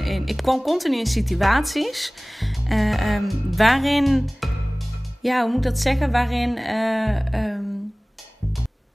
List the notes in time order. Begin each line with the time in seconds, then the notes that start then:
Already playing: C#2
0.29 closed hi-hat
0.52 closed hi-hat
0.68 closed hi-hat
1.06 B1, closed hi-hat
1.28 closed hi-hat
1.43 kick, cross-stick, closed hi-hat
1.81 open hi-hat
2.04 closed hi-hat
2.18 closed hi-hat
2.42 G#1
2.54 A#1, closed hi-hat
2.78 closed hi-hat
2.93 G#1, kick, cross-stick, closed hi-hat
3.30 G#1, closed hi-hat
3.53 closed hi-hat
3.69 E1, closed hi-hat
4.06 F#1, closed hi-hat
4.28 closed hi-hat
4.42 G#1, kick, cross-stick, closed hi-hat
4.81 open hi-hat
5.05 closed hi-hat
5.57 G#1
5.95 C#2
7.07 B1
8.18 closed hi-hat
8.43 G#1
8.56 A#1, closed hi-hat